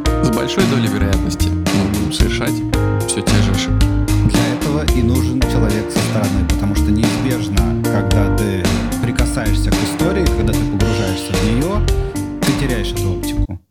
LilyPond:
<<
  \new Staff \with { instrumentName = "Grand piano" } { \time 5/4 \key g \phrygian \tempo 4 = 112 <ees' f' bes'>1~ <ees' f' bes'>4 | <c' aes' bes'>1~ <c' aes' bes'>4 | <d' f' bes'>1~ <d' f' bes'>8 <d' f' bes'>8 | <d' f' bes'>2.~ <d' f' bes'>8 <d' f' bes'>4. |
<d' f' bes'>1~ <d' f' bes'>4 | }
  \new Staff \with { instrumentName = "Tine electric piano" } { \time 5/4 \key g \phrygian ees'8 f'8 bes8 c'8 d'8 ees'8 d'8 ees'8 f'8 ees'8 | ees'8 f'8 bes8 c'8 d'8 ees'8 d'8 ees'8 f'8 ees'8 | d'8 f'8 bes8 c'8 d'8 ees'8 d'8 ees'8 f'8 d'8 | d'8 f'8 bes8 c'8 d'8 ees'8 d'8 ees'8 f'8 d'8 |
f'8 d'8 bes'8 f'8 g'8 d'8 d'8 f'8 f'8 d'8 | }
  \new Staff \with { instrumentName = "Upright bass" } { \clef bass \time 5/4 \key g \phrygian bes,,8 r8 bes,8 r16 f,8. f,8 r16 ees,8 r16 bes,8. bes,,16 | aes,,8 r8 aes,,8 r16 aes,,8. aes,,8 r8 ees,8. f,8 r16 | bes,,8 r8 bes,8 r16 d,8. d,8 r16 bes,,8 r16 bes,8. aes,,16 | g,,8 r8 g,,8 r16 g,,8. g,,8 r8 d,8. f,,8 r16 |
g,,8 r8 g,,8 r16 f,,8 r16 g,,8. g,,8. g,,8. g,,16 | }
  \new DrumStaff \with { instrumentName = "Drums" } \drummode { \time 5/4 <hh bd>8 hh8 <hh sn>8 hh8 <hh bd>8 hh8 <hh sn>8 <hh sn>8 <hh bd>8 hh8 | <hh bd>8 hh8 <hh sn>8 hh8 <hh bd>8 <hh sn>8 <hh sn>8 <hh sn>8 <hh bd>8 hh8 | <hh bd>8 <hh sn>8 <hh sn>8 <hh sn>8 <hh bd>8 hh8 <hh sn>8 hh8 <hh bd>8 hh8 | <hh bd>8 hh8 <hh sn>8 hh8 <hh bd>8 hh8 <hh sn>8 hh8 <hh bd sn>8 <hh sn>8 |
<cymc bd>8 hh8 <hh sn>8 hh8 <hh bd>8 hh8 <hh sn>8 hh8 hh8 hh8 | }
>>